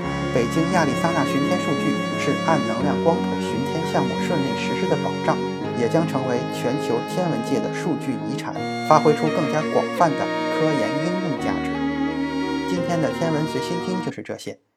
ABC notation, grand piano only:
X:1
M:4/4
L:1/8
Q:1/4=86
K:Bbm
V:1 name="Grand piano"
D,, D A,, F A,, D A,, F | G,, D D, G D, D D, G | A,, C E, E E, C E, E | B,, B, D F F, B, D F |
E,, B, E G B,, B, E G |]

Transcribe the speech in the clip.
北京亚利桑那巡天数据是暗能量光谱巡天项目顺利实施的保障，也将成为全球天文界的数据遗产，发挥出更加广泛的科研应用价值。今天的天文随心听就是这些，